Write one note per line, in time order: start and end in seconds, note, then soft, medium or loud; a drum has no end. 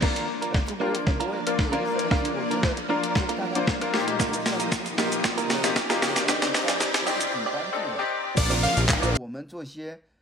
0.02 3.90 F3 medium
0.02 0.26 A#3 medium
0.02 0.68 A#3 medium
0.02 6.25 A#3 medium
0.02 0.26 D4 medium
0.02 0.68 D4 medium
0.02 3.90 D4 medium
0.02 0.68 F4 medium
0.02 0.27 F4 medium
0.02 3.90 A#4 medium
0.02 0.68 A#4 loud
0.02 0.27 A#4 medium
0.02 3.90 D5 medium
0.02 kick loud
0.02 snare medium
0.02 crash medium
0.02 riser medium
0.16 closed hi-hat medium
0.28 muted clean electric guitar stroke soft
0.42 0.53 A#3 soft
0.42 0.52 D4 medium
0.42 0.52 F4 medium
0.42 0.52 A#4 medium
0.42 closed hi-hat medium
0.54 kick loud
0.54 snare medium
0.68 muted clean electric guitar stroke medium
0.68 closed hi-hat medium
0.80 0.95 A#3 medium
0.80 1.35 A#3 medium
0.80 0.94 D4 medium
0.80 1.35 D4 medium
0.80 1.35 F4 medium
0.80 0.93 F4 medium
0.80 1.35 A#4 medium
0.80 0.93 A#4 medium
0.94 muted clean electric guitar stroke soft
0.94 closed hi-hat medium
1.06 muted clean electric guitar stroke soft
1.06 kick loud
1.06 snare medium
1.20 1.31 A#3 medium
1.20 1.32 D4 medium
1.20 1.32 F4 medium
1.20 1.32 A#4 medium
1.20 closed hi-hat medium
1.32 1.44 A#3 medium
1.32 1.44 D4 medium
1.32 1.44 F4 medium
1.32 1.44 A#4 medium
1.46 1.68 A#3 medium
1.46 1.68 D4 medium
1.46 1.68 F4 medium
1.46 1.68 A#4 medium
1.46 muted clean electric guitar stroke soft
1.46 closed hi-hat medium
1.59 muted clean electric guitar stroke soft
1.59 kick loud
1.59 snare medium
1.72 2.05 A#3 medium
1.72 1.83 A#3 medium
1.72 2.05 D4 medium
1.72 1.84 D4 medium
1.72 1.84 F4 medium
1.72 2.05 F4 medium
1.72 1.85 A#4 medium
1.72 2.05 A#4 loud
1.72 closed hi-hat soft
1.85 muted clean electric guitar stroke soft
1.99 muted clean electric guitar stroke soft
1.99 closed hi-hat medium
2.11 2.35 A#3 medium
2.11 2.77 A#3 medium
2.11 2.77 D4 medium
2.11 2.35 D4 medium
2.11 2.77 F4 medium
2.11 2.35 F4 medium
2.11 2.77 A#4 loud
2.11 2.36 A#4 medium
2.11 kick loud
2.11 snare medium
2.25 closed hi-hat medium
2.37 muted clean electric guitar stroke soft
2.51 2.61 A#3 soft
2.51 2.61 D4 medium
2.51 2.61 F4 medium
2.51 2.61 A#4 medium
2.51 closed hi-hat medium
2.63 muted clean electric guitar stroke soft
2.63 kick loud
2.63 snare medium
2.77 muted clean electric guitar stroke soft
2.77 closed hi-hat medium
2.89 3.03 A#3 medium
2.89 3.44 A#3 medium
2.89 3.44 D4 medium
2.89 3.03 D4 medium
2.89 3.44 F4 medium
2.89 3.02 F4 medium
2.89 3.44 A#4 medium
2.89 3.02 A#4 loud
3.03 muted clean electric guitar stroke soft
3.03 closed hi-hat medium
3.15 muted clean electric guitar stroke soft
3.15 kick loud
3.15 snare medium
3.29 3.40 A#3 medium
3.29 3.40 D4 medium
3.29 3.41 F4 medium
3.29 3.41 A#4 medium
3.29 closed hi-hat medium
3.41 3.52 A#3 medium
3.41 3.53 D4 medium
3.41 3.53 F4 medium
3.41 3.53 A#4 medium
3.55 3.77 A#3 medium
3.55 3.77 D4 medium
3.55 3.77 F4 medium
3.55 3.77 C5 medium
3.55 muted clean electric guitar stroke soft
3.55 closed hi-hat medium
3.67 muted clean electric guitar stroke soft
3.67 kick loud
3.67 snare medium
3.81 3.92 A#3 medium
3.81 3.94 D4 medium
3.81 3.92 F4 medium
3.81 3.94 A#4 loud
3.81 muted clean electric guitar stroke soft
3.81 closed hi-hat medium
3.93 6.26 A#2 medium
3.93 6.26 F3 medium
3.93 4.81 A#3 medium
3.93 6.26 D#4 medium
3.93 4.81 D#4 medium
3.93 4.81 F4 medium
3.93 8.33 G4 medium
3.93 4.81 G4 loud
3.93 6.26 D#5 loud
3.93 snare medium
4.07 muted clean electric guitar stroke soft
4.07 closed hi-hat medium
4.19 4.44 G3 medium
4.19 4.44 D#4 loud
4.19 4.44 F4 loud
4.19 4.44 A#4 medium
4.19 kick loud
4.19 snare medium
4.19 shaker medium
4.33 closed hi-hat medium
4.33 shaker medium
4.46 muted clean electric guitar stroke soft
4.46 snare medium
4.46 open hi-hat medium
4.46 shaker medium
4.59 4.70 G3 medium
4.59 4.70 D#4 medium
4.59 4.70 F4 medium
4.59 4.69 A#4 medium
4.59 closed hi-hat medium
4.59 shaker medium
4.72 kick loud
4.72 snare loud
4.72 shaker medium
4.86 muted clean electric guitar stroke soft
4.86 closed hi-hat medium
4.86 shaker medium
4.98 5.12 G3 medium
4.98 5.52 A#3 medium
4.98 5.52 D#4 medium
4.98 5.12 D#4 medium
4.98 5.53 F4 medium
4.98 5.11 F4 medium
4.98 5.53 G4 medium
4.98 5.10 A#4 medium
4.98 snare loud
4.98 open hi-hat medium
4.98 shaker soft
5.12 muted clean electric guitar stroke soft
5.12 closed hi-hat medium
5.12 shaker medium
5.24 muted clean electric guitar stroke soft
5.24 kick loud
5.24 snare loud
5.24 shaker medium
5.38 5.49 G3 medium
5.38 5.49 D#4 medium
5.38 5.50 F4 medium
5.38 5.50 A#4 medium
5.38 closed hi-hat medium
5.38 shaker medium
5.50 5.61 G3 medium
5.50 5.61 D#4 medium
5.50 5.62 F4 medium
5.50 5.62 A#4 medium
5.50 snare loud
5.50 open hi-hat medium
5.50 shaker medium
5.64 5.85 A#3 medium
5.64 5.85 D#4 medium
5.64 5.86 F4 medium
5.64 5.86 G4 medium
5.64 muted clean electric guitar stroke medium
5.64 snare loud
5.64 closed hi-hat medium
5.64 shaker medium
5.76 muted clean electric guitar stroke medium
5.76 kick loud
5.76 snare loud
5.76 shaker medium
5.90 6.01 G3 medium
5.90 6.22 A#3 medium
5.90 6.22 D#4 medium
5.90 6.01 D#4 medium
5.90 6.22 F4 medium
5.90 6.02 F4 medium
5.90 6.22 G4 loud
5.90 6.02 A#4 medium
5.90 snare loud
5.90 closed hi-hat medium
5.90 shaker medium
6.02 snare loud
6.02 open hi-hat medium
6.02 shaker medium
6.16 muted clean electric guitar stroke soft
6.16 snare loud
6.16 closed hi-hat medium
6.16 shaker medium
6.28 8.35 D#3 medium
6.28 6.94 C4 medium
6.28 6.52 C4 medium
6.28 8.35 C4 medium
6.28 6.94 D4 medium
6.28 6.94 D#4 medium
6.28 6.53 D#4 medium
6.28 6.94 G4 loud
6.28 6.53 G4 medium
6.28 8.35 D5 medium
6.28 6.53 D5 loud
6.28 kick loud
6.28 snare loud
6.28 shaker medium
6.42 snare loud
6.42 closed hi-hat medium
6.42 shaker medium
6.54 muted clean electric guitar stroke soft
6.54 snare loud
6.54 open hi-hat medium
6.54 shaker medium
6.68 6.79 C4 medium
6.68 6.79 D#4 medium
6.68 6.78 G4 medium
6.68 6.78 D5 medium
6.68 snare loud
6.68 closed hi-hat medium
6.68 shaker medium
6.80 muted clean electric guitar stroke soft
6.80 snare loud
6.80 shaker medium
6.94 muted clean electric guitar stroke soft
6.94 snare loud
6.94 closed hi-hat medium
6.94 shaker medium
7.06 7.21 C4 medium
7.06 7.61 C4 medium
7.06 7.61 D4 medium
7.06 7.61 D#4 medium
7.06 7.20 D#4 medium
7.06 7.61 G4 medium
7.06 7.20 G4 loud
7.06 7.19 D5 loud
7.06 open hi-hat medium
7.06 shaker medium
7.20 muted clean electric guitar stroke soft
7.20 closed hi-hat medium
7.20 shaker medium
7.32 muted clean electric guitar stroke soft
7.46 7.57 C4 medium
7.46 7.58 D#4 medium
7.46 7.58 G4 medium
7.46 7.59 D5 medium
7.58 7.70 C4 medium
7.58 7.70 D#4 medium
7.58 7.70 G4 medium
7.58 7.71 D5 medium
7.72 7.94 C4 medium
7.72 7.94 D4 medium
7.72 7.94 D#4 medium
7.72 7.94 A4 medium
7.72 muted clean electric guitar stroke soft
7.85 muted clean electric guitar stroke soft
7.98 8.31 C4 loud
7.98 8.31 D4 medium
7.98 8.31 D#4 medium
7.98 8.31 G4 loud
7.98 muted clean electric guitar stroke medium
8.24 muted clean electric guitar stroke soft
8.37 8.67 A#1 medium
8.37 9.17 D3 medium
8.37 8.81 F3 medium
8.37 9.17 F3 medium
8.37 8.81 A#3 medium
8.37 9.17 A#3 medium
8.37 8.81 D4 medium
8.37 8.81 F4 medium
8.37 9.17 F4 medium
8.37 8.81 A#4 medium
8.37 9.17 A#4 medium
8.37 8.55 D5 loud
8.37 muted clean electric guitar stroke soft
8.37 kick loud
8.37 crash loud
8.37 downlifter medium
8.37 shaker medium
8.50 8.61 D4 medium
8.50 8.62 F4 medium
8.50 8.62 A#4 medium
8.50 8.63 D5 medium
8.50 closed hi-hat medium
8.50 shaker medium
8.63 8.74 D4 medium
8.63 8.74 F4 medium
8.63 8.75 A#4 medium
8.63 8.75 D5 medium
8.63 8.81 F5 medium
8.63 open hi-hat medium
8.63 shaker medium
8.77 8.97 A#1 loud
8.77 muted clean electric guitar stroke soft
8.77 closed hi-hat medium
8.77 shaker medium
8.89 9.17 F3 medium
8.89 9.17 A#3 medium
8.89 9.17 D4 medium
8.89 9.17 F4 medium
8.89 9.17 A#4 loud
8.89 muted clean electric guitar stroke medium
8.89 kick loud
8.89 snare medium
8.89 clap loud
8.89 shaker medium
9.02 9.17 A#1 medium
9.02 9.13 D4 medium
9.02 9.14 F4 medium
9.02 9.14 A#4 medium
9.02 9.15 D5 loud
9.02 closed hi-hat medium
9.02 shaker medium